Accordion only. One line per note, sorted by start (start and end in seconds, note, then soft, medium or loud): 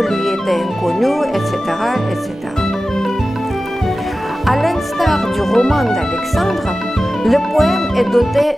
0.10 0.41 E5 medium
0.41 0.69 C5 medium
0.71 0.80 A4 medium
0.82 0.90 A4 medium
0.92 1.01 A4 medium
1.02 1.19 G4 medium
1.19 1.33 A4 medium
1.33 1.58 D5 medium
1.61 1.89 D5 medium
1.61 1.64 E5 soft
1.92 1.95 C5 soft
1.96 2.25 D5 medium
2.57 2.74 E5 medium
2.74 2.89 D5 medium
2.89 3.06 C5 medium
3.04 3.20 B4 medium
3.20 3.34 A4 medium
3.36 3.51 A4 medium
3.49 3.82 G4 medium
3.83 4.08 F#4 medium
4.06 4.13 B4 medium
4.13 4.43 A4 medium
4.45 4.77 A4 medium
4.76 4.90 D5 medium
4.92 5.04 D5 medium
5.03 5.24 E5 loud
5.03 5.07 F#5 medium
5.24 5.56 C5 medium
5.55 5.70 E5 loud
5.71 5.85 F#5 medium
5.87 6.02 F#5 medium
6.02 6.34 E5 medium
6.34 6.63 D5 loud
6.65 6.97 E5 medium
6.96 7.13 C5 medium
7.13 7.28 B4 medium
7.27 7.50 A4 medium
7.53 7.59 F#5 medium
7.59 7.92 E5 medium
7.92 8.07 C5 medium
8.08 8.21 B4 medium
8.22 8.43 A4 medium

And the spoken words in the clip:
lui était inconnu, etc. etc. À l'instar du roman d'Alexandre, le poème est doté